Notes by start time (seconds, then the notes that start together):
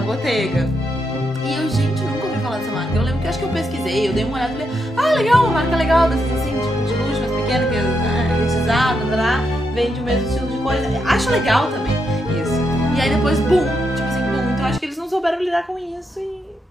Already playing: A2 C4 E4 A4 E5
0.15 C4 A4 E5
0.36 E3
0.55 C2 C3
0.75 C4 G4 E5
0.96 E4
1.14 C3 G4
1.34 C4 G4 E5
1.55 G3
1.73 G#1 G#2 C4 G#4 D#5
1.93 C4 G#4 D#5
2.13 D#4
2.33 G#2 G#4
2.53 C4 G#4 D#5
2.73 D#3
2.92 F1 F2
3.12 C4 G#4 F5
3.31 F4
3.51 F2 G#4
3.71 C4 G#4 F5
3.91 C3
4.12 A1 A2 C4 A4 E5
4.32 C4 A4 E5
4.53 E4
4.72 A2 E4 A4
4.92 C4 A4 E5
5.13 C3 E3 A4
5.20 C4
5.24 E4
5.29 G4
5.33 C2 C3 E4 G4 E5 G5
5.53 C5 E5 G5
5.64 F4
5.72 E4 G4 E5 G5
5.92 C4 A4 C5 E5 G5
6.11 G4 E5 G5
6.22 G4
6.30 G#2 G4 C5 E5 G5
6.38 C4
6.42 D#4
6.46 G#4 C5
6.51 G#1 G#2 G#4 D#5 C6
6.70 C5 G#5
6.90 G#4 A#4 D#5 C6
7.10 C4 G#4 C5 G#5
7.30 G#4 D#5 C6
7.49 E3 C5 G#5
7.56 G#3
7.61 E4
7.65 E1 E2 B4 G#5
7.69 B3 B4 E5 G#5
8.01 A4
8.09 G#4
8.29 G#3 B4 E5 G#5
8.68 D3 G#4
8.75 A3
8.80 F#4
8.84 D2 D5 A5
8.88 D2 A3 F#4 F#5
9.49 D4
9.79 C4
9.89 C3 B3
9.95 C4
10.00 E4
10.05 C2 C4 G4 C5 E5
10.09 C2 G4 G5
10.29 C2 C5
10.40 F4
10.48 E4
10.68 C2 A4 C5 E5
10.88 C2 C5
10.98 G4
11.08 C2 G#2 G4 C5
11.14 C4
11.19 D#4
11.23 G#4
11.27 G#1 G#2 C5 D#5 G#5
11.48 G#1 G#2 C5
11.57 A#4
11.67 G#4
11.86 G#1 G#2 D#4 C5 D#5
12.06 G#1 G#2 C5
12.26 G#1 G#2 E3 G#4 A#4 C5
12.33 B3
12.37 E4
12.42 G#4 G#5
12.46 E1 E2 B3 G#4 E5
12.76 E4
12.85 D4
13.04 D2 G#3 G#4 E5 G#5
13.25 G#4
13.44 B4
13.48 C3
13.53 C4
13.58 E4
13.62 C2 E4 G4 C5 G5
13.67 E5
14.26 E4 G4
14.57 F4
14.66 C3 E4 A4
14.73 C4